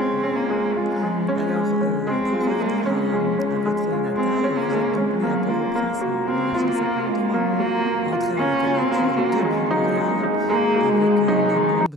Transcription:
Already playing: G#3 C4 C#4 F4
0.24 C#4
0.37 A#3
0.50 G#3
0.76 G#3 F4
1.02 F3 G#3
1.28 G#3 C#4
1.55 G#3
1.81 C#4
2.07 G#3 C4
2.34 F4
2.47 A#3
2.60 G#3
2.86 G#3 C#4
3.13 F3 G#3
3.38 G#3 C#4
3.65 G#3
3.92 F4
4.17 G#3 C4
4.44 C#4
4.57 A#3
4.71 G#3
4.97 G#3 C#4
5.23 F#3 A#3
5.49 A#3 F4
5.75 A#3
6.01 F#4
6.27 A#3 C4
6.54 F4
6.68 A#3
6.81 A#3
7.07 G#3 F4
7.34 F#3 A#3
7.60 A#3 F#4
7.86 A#3
8.12 F4
8.38 A#3 C#4
8.65 F4
8.78 C4
8.91 A#3
9.17 A#3 F#4
9.44 D#3 G#3
9.71 F#3 D#4
9.97 G#3
10.23 D#4
10.49 G#3 A#3
10.76 F#4
10.90 G#3
11.02 G#3
11.28 F#3 D#4
11.55 D#3 G#3
11.81 F#3 D#4

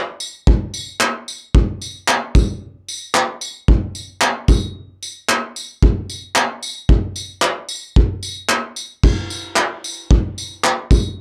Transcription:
0.20 tambourine
0.47 kick
0.74 tambourine
1.00 clap
1.28 tambourine
1.55 kick
1.82 tambourine
2.08 clap
2.35 kick, tambourine
2.88 tambourine
3.15 clap
3.41 tambourine
3.68 kick
3.95 tambourine
4.21 clap
4.48 kick, tambourine
5.03 tambourine
5.29 clap
5.56 tambourine
5.82 kick
6.10 tambourine
6.35 clap
6.63 tambourine
6.89 kick
7.16 tambourine
7.42 clap
7.69 tambourine
7.96 kick
8.23 tambourine
8.49 clap
8.76 tambourine
9.03 kick, crash
9.30 tambourine
9.56 clap
9.84 tambourine
10.11 kick
10.38 tambourine
10.64 clap
10.91 kick, tambourine

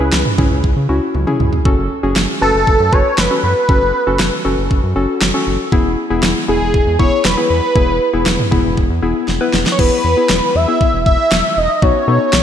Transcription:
Already playing: B4
0.00 C#2 C#4 E4 G#4
0.13 C#2, snare
0.25 mid tom
0.38 C#2 C#4 E4 G#4, kick, mid tom
0.51 C#2
0.64 C#2, kick
0.76 C#3
0.89 C#2 C#4 E4 F#4
1.15 C#2, high tom
1.27 C#4 E4 G#4, mid tom
1.40 C#2, mid tom
1.53 floor tom
1.65 F#1 C#4 F#4 A4, kick
1.78 F#1
2.03 F#1 C#4 F#4 G#4
2.16 F#1, snare
2.41 F#1 C#4 F#4 A4 B4
2.54 F#1
2.67 F#1, kick
2.80 F#2
2.92 F#1 C#4 F#4 B4 C#5, kick
3.18 F#1 B4, snare
3.31 C#4 F#4 A4
3.43 F#2 B4
3.69 F#1 C#4 F#4 A4, kick
3.82 F#1
4.07 F#1 C#4 F#4 A4
4.20 F#1, snare
4.45 F#1 C#4 F#4 A4
4.58 F#1
4.71 F#1, kick
4.83 F#2
4.96 F#1 C#4 F#4 A4
5.21 F#1, snare
5.34 C#4 F#4 A4
5.47 F#1
5.72 E1 B3 E4 G#4, kick
5.85 E1
6.10 E1 B3 E4 G#4
6.23 E1, snare
6.48 E1 B3 E4 G#4
6.61 E1
6.74 E1, kick
6.87 E2
6.99 E1 B3 E4 G#4 C#5, kick
7.25 E1 B4, snare
7.37 B3 E4 G#4
7.50 E2 B4
7.75 E1 B3 E4 G#4, kick
7.88 E1
8.13 E1 B3 E4 G#4
8.26 E1, snare
8.39 mid tom
8.51 E1 B3 E4 G#4, kick, mid tom
8.65 E1
8.77 E1, kick
8.90 E2
9.02 E1 B3 E4 G#4
9.28 E1, snare
9.41 B3 E4 B4
9.53 E1, snare
9.66 snare
9.72 C#5
9.79 E1 B3 E4 G#4 B4, kick, crash
10.04 E2
10.17 B3 E4 G#4
10.29 E1, snare
10.55 E2 E5
10.68 B3 E4 G#4
10.81 kick
10.93 E1
11.06 E1 E5, kick
11.31 E1, snare
11.57 E1 D#5
11.76 D#5
11.82 B1 B3 D#4 F#4 C#5, kick
12.08 B2 B3 D#4 A4
12.33 B1, snare

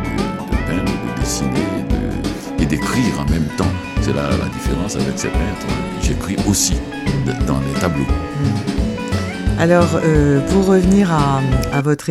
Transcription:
Already playing: E1
0.03 A2 F#3 G3 A3 C#4 E4 F#4 A4 C#5 E5 A5, closed hi-hat
0.17 A2 F#3 A3 C#4 A4 C#5 E5 A5, snare, closed hi-hat
0.37 A2 F#3 A3 C#4 F#4 C#5 E5 A5, muted upright bass stroke, closed hi-hat
0.51 E1 E2 B2 E3 G#3 B3 C#4 G#4 B4 E5 G#5, kick, closed hi-hat
0.73 E2 B2 B3 C#4 G#4 B4 E5 G#5, closed hi-hat
0.86 E2 C#3 G#3 B3 C#4 G4 G#4 B4 E5 B5, snare, closed hi-hat
1.06 E2 C#3 B3 C#4 G4 G#4 B4 E5 F#5, muted upright bass stroke, closed hi-hat
1.20 B1 E2 D3 E3 G#3 B3 C#4 D4 G4 G#4 B4 E5 B5, kick, closed hi-hat
1.41 E2 D3 B3 C#4 D4 G4 G#4 B4 E5 G#5, closed hi-hat
1.55 E2 C#3 G#3 B3 C#4 E4 G#4 B4 E5 G#5, snare, closed hi-hat
1.76 E2 C#3 B3 C#4 G#4 B4 E5 G#5, muted upright bass stroke, closed hi-hat
1.90 E1 E2 B2 E3 G#3 B3 C#4 G#4 B4 E5 F#5, kick, closed hi-hat
2.10 E2 B2 B3 C#4 G#4 B4 E5 G#5, closed hi-hat
2.24 E2 C#3 G#3 B3 C#4 G#4 B4 E5 G#5, snare, closed hi-hat
2.45 E2 C#3 B3 C#4 G#4 B4 E5 G#5, muted upright bass stroke, closed hi-hat
2.58 B1 E2 D3 E3 G#3 B3 C#4 G#4 B4 E5 F#5, kick, snare
2.79 E2 D3 B3 C#4 G#4 B4 E5 G#5 B5, snare
2.92 E2 C#3 G#3 B3 C#4 G#4 B4 E5 F#5 B5, snare
3.04 snare
3.13 E2 C#3 B3 C#4 G#4 B4 E5 G#5, muted upright bass stroke
3.28 E2 B2 E3 G#3 B3 C#4 G#4, kick, crash
3.48 E2 B2 C#4 G#4 B4, muted upright bass stroke, ride
3.52 B3
3.61 E2 F#2 C#3 B3 C#4 D5, snare, ride
3.73 B4
3.83 E2 C#3 B3 C#4 G#4 B4, muted upright bass stroke, ride
3.97 E2 G#2 D3 E3 G#3 B3 C#4 G#4 D5, kick, ride
4.07 B4
4.17 E2 D3 C#4 G#4 B4, muted upright bass stroke, ride
4.21 B3
4.30 E2 C#3 B3 C#4 D5, snare, ride
4.34 G#4
4.42 B4
4.52 E2 C#3 B3 C#4 G#4 A4, muted upright bass stroke, ride
4.66 A1 A2 E3 F#3 A3 C#4 F#4, kick, ride
4.86 A2 E3 F#3 A3 C#4 F#4, ride
4.99 B1 A2 F#3 A3 C#4 F#4, snare, ride
5.19 A2 F#3 A3 C#4 F#4 B4 E5, muted upright bass stroke, ride
5.24 F#3
5.33 C#2 A2 E3 F#3 G3 A3 C#4 F#4 B4, kick, ride
5.55 A2 F#3 G3 A3 C#4 E4 F#4 A4, muted upright bass stroke, ride
5.68 A1 A2 F#3 A3 C#4 F#4 A4, snare, ride
5.90 A2 F#3 A3 C#4 F#4, muted upright bass stroke, ride
6.03 E1 E2 B2 E3 G#3 B3 C#4 G#4, kick, ride
6.24 E2 B2 B3 C#4 G#4, muted upright bass stroke, ride
6.38 F#1 E2 C#3 G#3 B3 C#4 G#4, snare, ride
6.58 E2 C#3 B3 C#4 G#4, muted upright bass stroke, ride
6.72 G#1 E2 D3 E3 G#3 B3 C#4 G#4, kick, ride
6.92 E2 D3 B3 C#4 G#4 G#5, muted upright bass stroke, ride
7.06 A1 E2 C#3 G#3 B3 C#4 G#4 B5, snare, ride
7.26 E2 C#3 B3 C#4 G#4 F#5, muted upright bass stroke, ride
7.38 B1 E2 B2 E3 G#3 B3 C#4 G#4 E5, kick, ride
7.60 E2 B2 B3 C#4 G#4 C#5, muted upright bass stroke, ride
7.74 C#2 E2 C#3 G#3 B3 C#4 E5, snare, ride
7.95 E2 C#3 B3 C#4 G#4 B4, muted upright bass stroke, ride
8.08 E2 D3 E3 G#3 B3 C#4 G#4, kick, ride
8.29 E2 D3 B3 C#4 G#4, muted upright bass stroke, ride
8.42 E2 G#2 C#3 G#3 B3 C#4 G#4, snare
8.55 snare
8.63 E2 C#3 B3 C#4 G#4, muted upright bass stroke, snare
8.76 A2 E3 F#3 A3 C#4 A4, kick, ride
8.96 A2 E3 F#3 A3 C#4 A4 B4, muted upright bass stroke, ride
9.10 F#2 A2 F#3 A3 C#4 A4 E5, snare, ride
9.32 A2 F#3 A3 C#4 A4 G5, muted upright bass stroke, snare, ride
9.46 G#2 A2 E3 F#3 G3 A3 C#4 A4, kick, ride
9.67 A2 F#3 G3 A3 C#4 A4, muted upright bass stroke, ride
9.79 F#2 A2 F#3 A3 C#4 A4 E5, snare, ride
10.01 A2 F#3 A3 C#4 A4 B4, muted upright bass stroke, ride
10.14 E2 A2 E3 F#3 A3 C#4 A4, kick, ride
10.34 A2 E3 F#3 A3 C#4 E4 A4, muted upright bass stroke, ride
10.48 C#2 A2 F#3 C#4 A4, snare, ride
10.68 A2 F#3 A3 C#4 A4, muted upright bass stroke, ride
10.82 B1 A2 E3 F#3 G3 A3 C#4 A4, kick, ride
11.03 A2 F#3 G3 A3 C#4 A4, muted upright bass stroke, ride
11.17 A1 A2 F#3 A3 C#4 A4, snare, ride
11.37 A2 F#3 A3 C#4 A4 A5, muted upright bass stroke, ride
11.51 E1 E2 B2 E3 G#3 B3 C#4 G#4 B4 E5 G#5, kick, ride
11.72 E2 B2 B3 C#4 G#4 B4 E5 F#5 G5, muted upright bass stroke, ride

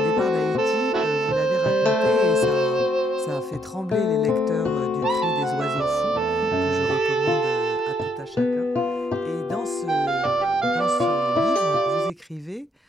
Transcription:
Already playing: A3 C4 F#4 A4
0.16 D2 C4 F#4
0.55 C4 A4
0.94 E4 F#4 A4
1.29 D2 C5
1.66 G3
1.85 A3
2.06 C4
2.42 D2 F#4
2.80 C4
3.53 D2
3.91 A3
4.28 C4
4.65 D2 F#4
5.02 C4 B5
5.23 A5
5.43 F#5
5.61 E5
5.76 D2
5.81 D5
6.15 E2 A4
6.51 F#2
6.89 G2 G4
7.27 F4
7.99 G2
8.37 B3
8.75 F4
9.11 G2 G4
9.50 F4
9.88 G5
10.07 F5
10.25 G2 D5
10.44 G5
10.62 B3 F5
10.80 D5
10.99 F4 D5
11.35 G2 E4
11.55 G4
11.74 F4

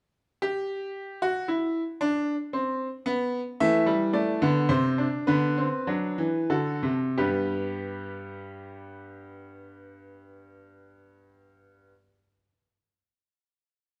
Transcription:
0.42 G4
1.22 F#4
1.48 E4
2.01 D4
2.53 C4
3.06 B3
3.60 E3 A3 E5
3.86 G3
4.13 A3 D5
4.42 D3 B3
4.69 C3 C4 C5
4.98 D4
5.27 D3 B3 B4
5.58 C4
5.87 F#3 D4
6.18 E3
6.50 D3 F#4 A4
6.83 C3
7.18 G2 G3 B3 G4 B4

